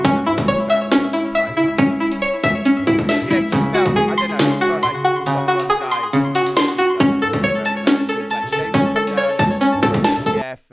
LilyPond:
<<
  \new Staff \with { instrumentName = "Synth pluck" } { \time 4/4 \key cis \minor \tempo 4 = 138 cis'8 e'8 cis''8 e''8 cis'8 e'8 e''8 e'8 | cis'8 e'8 cis''8 e''8 cis'8 e'8 e''8 e'8 | cis8 fis'8 gis'8 bis''8 cis8 fis'8 bis''8 fis'8 | cis8 fis'8 gis'8 bis''8 cis8 fis'8 bis''8 fis'8 |
cis'8 a'8 cis''8 a''8 cis'8 a'8 a''8 a'8 | cis'8 a'8 cis''8 a''8 cis'8 a'8 a''8 a'8 | }
  \new Staff \with { instrumentName = "808-style bass" } { \clef bass \time 4/4 \key cis \minor cis,8 gis,16 cis,16 cis,2~ cis,16 cis16. cis,16. | cis,8. bis,,16 r8 cis,8. gis,16 gis,16 cis,8 cis16 cis,8 | cis,8. cis,16 cis,2 cis4 | r1 |
cis,8 gis,16 cis,16 cis,2~ cis,16 cis16. cis,16. | cis,8. bis,,16 r8 cis,8. gis,16 gis,16 cis,8 cis16 cis,8 | }
  \new DrumStaff \with { instrumentName = "Drums" } \drummode { \time 4/4 <hh bd>8. <hh bd>16 r8 hh8 <hh sn>8 hh8 hh4 | <hh bd>8. hh16 r8 <hh bd>8 hh8 <hh bd>16 <hh bd>16 sn16 hh16 hh8 | <hh bd>8. <hh bd>16 r8 hh8 <hh sn>8 hh8 hh4 | hh8. hh16 r8 hh8 hh8 hh16 hh16 sn16 hh16 hh8 |
<hh bd>8. <hh bd>16 r8 hh8 <hh sn>8 hh8 hh4 | <hh bd>8. hh16 r8 <hh bd>8 hh8 <hh bd>16 <hh bd>16 sn16 hh16 hh8 | }
>>